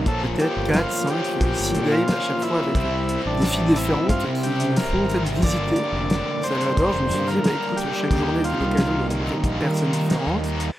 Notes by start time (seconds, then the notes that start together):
0.06 A#1 A#2 F3 A#3 C#4 A4 C5 C#5, kick, closed hi-hat
0.40 G4, closed hi-hat
0.57 G1
0.74 F4, snare, closed hi-hat
1.07 A#2 F3 A#3 C#4 G4, closed hi-hat
1.24 closed hi-hat
1.40 A#1, kick, closed hi-hat
1.59 G1
1.75 A#2, closed hi-hat
1.92 F4
2.07 A#2 F3 A#3 C#4, snare, closed hi-hat
2.42 E4, closed hi-hat
2.74 C2 C3 G3 C4 E4 C5 E5 G5 C6, kick, closed hi-hat
3.09 closed hi-hat
3.26 A1 D4
3.42 snare, closed hi-hat
3.74 C3 G3 C4 E4, closed hi-hat
4.09 G2 F4, kick, closed hi-hat
4.26 C3
4.43 G4, closed hi-hat
4.60 closed hi-hat
4.76 C3 G3 C4 E4 A#4, snare, closed hi-hat
4.93 G#1
5.10 snare, closed hi-hat
5.26 closed hi-hat
5.42 G1 G2 D3 G3 A#3 D4 A#4 D5 A#5, kick, closed hi-hat
5.76 closed hi-hat
5.92 F1
6.10 snare, closed hi-hat
6.43 G2 D3 G3 A#3 D4 C5, closed hi-hat
6.61 closed hi-hat
6.77 G1, kick, closed hi-hat
6.94 F1
7.10 G2, closed hi-hat
7.28 A#4
7.43 G2 D3 G3 A#3 D4, snare, closed hi-hat
7.76 G4, closed hi-hat
8.10 D#2 D#3 G3 A#3 D#4 D#5 A#5, kick, closed hi-hat
8.44 F4, closed hi-hat
8.60 C2
8.77 snare, closed hi-hat
9.09 D#3 G3 A#3 D#4, closed hi-hat
9.44 A#1, kick, closed hi-hat
9.61 D#3
9.77 closed hi-hat
9.93 closed hi-hat
10.09 D#3 G3 A#3 D#4, snare, closed hi-hat
10.27 D#2
10.44 closed hi-hat
10.60 closed hi-hat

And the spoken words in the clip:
peut-être 4, 5, 6 dates à chaque fois avec euh, des filles différentes qui me font en visiter Salvador. Je me suis dit, bah écoute, chaque journée était l'occasion de rencontrer une personne différente,